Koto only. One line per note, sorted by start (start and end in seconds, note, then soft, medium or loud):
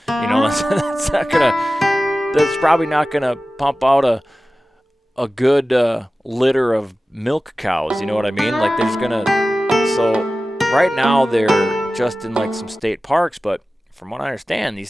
0.08 0.47 A#3 soft
0.47 2.51 D4 soft
1.33 3.59 E4 medium
1.81 3.85 G4 medium
2.39 5.86 A4 medium
8.39 8.64 D4 medium
8.64 10.65 E4 medium
9.27 11.31 G4 medium
9.71 10.66 A4 medium
10.60 11.55 A#4 medium
11.49 12.79 A4 medium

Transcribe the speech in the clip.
You know that's that's not gonna that's probably not gonna pump out a a good uh, litter of milk cows. You know what i mean? Like there's gonna so right now they're just in like some state parks, but from what I understand, these